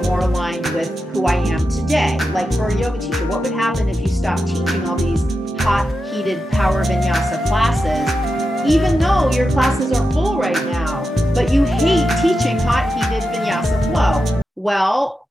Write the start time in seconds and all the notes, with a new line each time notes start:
Already playing: D#3 G3 A3 C4 D#4 F4 A4 C5
0.03 G1, high bongo, low conga, shaker
0.21 kick, high conga, shaker
0.35 shaker
0.52 shaker
0.65 G4, clap, low conga, shaker
0.83 shaker
0.97 shaker
1.14 C4, shaker
1.27 A1 G4, shaker
1.45 A3, high conga, shaker
1.58 D#2 D#3 A#3 D4 G4, kick, shaker
1.76 high conga, shaker
1.90 shaker
2.08 shaker
2.20 clap, high bongo, shaker
2.38 high conga, shaker
2.50 A#1 A#4, high bongo, shaker
2.68 A#1, high conga, shaker
2.82 kick, shaker
3.00 D4, shaker
3.13 A#4, kick, clap, shaker
3.31 A#3, shaker
3.44 A#3, shaker
3.62 shaker
3.74 A#1, kick, low conga, shaker
3.93 high bongo, shaker
4.05 F2 A3 C4 F4, kick, shaker
4.24 high conga, shaker
4.37 G4, shaker
4.55 shaker
4.67 clap, high bongo, shaker
4.84 C4, high conga, shaker
4.98 F1 G4, high bongo, low conga, shaker
5.14 D#2 A3, kick, high conga, shaker
5.29 A3, shaker
5.47 shaker
5.60 F1 C5, clap, low conga, shaker
5.77 C2, kick, shaker
5.91 D5
6.52 C2 D#3 G3 A3 C4 D#4 D#5, kick, shaker
6.71 shaker
6.83 F5, shaker
7.02 shaker
7.15 clap, shaker
7.33 shaker
7.45 G1 G4, shaker
7.63 A1, shaker
7.75 G5, kick, mid tom, shaker
7.94 C4, shaker
8.07 G4, kick, clap, shaker
8.24 A3 F5, shaker
8.38 A3, shaker
8.57 shaker
8.68 A1 D#5, kick, shaker
8.88 mid tom, shaker
8.99 C2 D5, kick, shaker
9.19 shaker
9.31 G4, shaker
9.49 mid tom, shaker
9.63 clap, shaker
9.80 C4, shaker
9.93 G1 G4, shaker
10.11 A1 A3, kick, shaker
10.24 A3, shaker
10.43 shaker
10.55 C5, clap, shaker
10.73 kick, shaker
10.85 D5, shaker
11.04 shaker
11.16 A1 G4, mid tom, shaker
11.35 shaker
11.47 A#1 F3 F4 A4 D#5, kick, shaker
11.65 A#3, shaker
11.73 G5
11.78 A4 F5, shaker
11.96 A3, shaker
12.09 A3, clap, shaker
12.28 shaker
12.40 A#2, shaker
12.58 F1, shaker
12.71 G5, kick, mid tom, shaker
12.90 shaker
13.02 A4, kick, clap, shaker
13.20 F5, shaker
13.34 shaker
13.51 A#3, shaker
13.64 F1 A4 D#5, kick, shaker
13.82 A3, mid tom, shaker
13.95 A#1 A3 G4 D5, kick, shaker
14.13 shaker
14.26 shaker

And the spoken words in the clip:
more aligned with who I am today. Like for a yoga teacher, what would happen if you stopped teaching all these hot, heated power vinyasa classes? Even though your classes are full right now, but you hate teaching hot, heated vinyasa flow well,